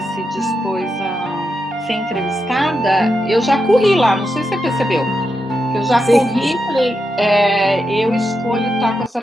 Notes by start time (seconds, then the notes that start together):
Already playing: G2 D3 A3 C4 F5 G5 A#5
0.37 A#3 A5
0.80 D4 G5
1.25 D3 A#5
1.71 F5
2.12 F2 G5
2.56 C3 A5
2.99 A3 F5
3.35 A5
3.42 C4 G5
3.83 C3 D6
4.24 C6
4.65 C2 A#5
5.06 G2
5.49 C3 A5
5.91 E3 G5
6.34 G2 A#5
6.78 F5
7.19 F2 G5
7.64 C3 A5
8.08 A3 F5
8.52 C4 G5
8.91 A#5
8.99 C3 A5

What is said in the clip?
se dispôs a ser entrevistada, eu já corri lá, não sei se você percebeu, que eu já Sim. corri e falei, é, eu escolho estar com essa